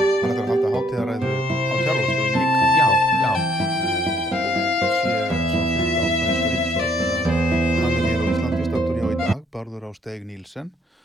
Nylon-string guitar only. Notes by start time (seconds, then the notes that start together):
Already playing: G4
0.23 B3
0.47 G4
0.74 B4
0.97 B3
1.22 C3
1.50 E4
1.78 F4
2.08 E4
2.35 C4
2.61 E4
2.88 C5
3.12 C4
3.37 E3
3.60 E4
3.83 F4
4.06 E4
4.31 C4
4.56 E4
4.81 C5
5.05 C4
5.30 E2
5.53 E4
5.79 F4
6.03 E4
6.28 C4
6.53 E4
6.76 C5
7.00 C4
7.25 E2
7.52 E4
7.77 F4
8.03 E4
8.27 C4
8.52 E4
8.75 C5
9.03 C4
9.28 A2